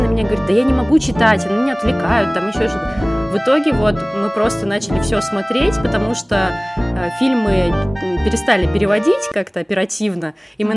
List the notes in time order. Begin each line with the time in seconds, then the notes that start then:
Already playing: A1 A2 F3 A3 D4
0.00 A4
0.20 G1 G2 D3 G3 A#3 G4 A#4 D5
0.67 D2 D3 G3 A#3 G4
0.97 D2
1.03 D#2
1.09 E2
1.15 F2 D3 F3 A3 F4 A4 D5
1.38 D5 F5
1.85 F2 D3 F3 A3 F4
2.07 E2 D3 E3 G#3 B3 E4 E5 G#5
2.54 B1 B2 D3 G#3 B3 E4 D5 F#5
2.84 F#1
2.90 G1
2.96 G#1 E5
3.01 A1 A2 C#3 E3 A3 E4 C#5
3.36 E5 G5
3.71 E1 E2 C#3 E3 A3 E4 F5 A5
3.95 C#5 E5
4.43 A1 A2 C#3 E3 A3 E4
4.73 C#1
4.78 D1
4.83 D#1
4.89 E1 E2 C#3 E3 A3 E4 E5
4.94 A5
5.15 E5 G5
5.60 A1 A2 C#3 E3 A3 E4
5.83 A1 A2 D3 F3 A3 F4 D5 F5
6.09 F5 A5
6.31 A1 A2 D3 F3 A3 F4 F5 A5
6.77 A#1 A#2 D3 F3 A#3 F4 F5 A#5
7.02 F5 A5
7.47 F1 F2 D3 F3 A#3 F4
7.69 G1 G2 D3 G3 A#3 G4 D5 G5
7.95 G5 A#5
8.16 D2 D3 G3 A#3 G4 G5 A#5
8.62 D#2 D#3 F3 A#3 F4 A#4 D#5
8.86 A#4 D5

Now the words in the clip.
на меня, говорит, да я не могу читать, они меня отвлекают, там еще что-то. В итоге вот мы просто начали все смотреть, потому что фильмы перестали переводить как-то оперативно, и мы mm-hmm.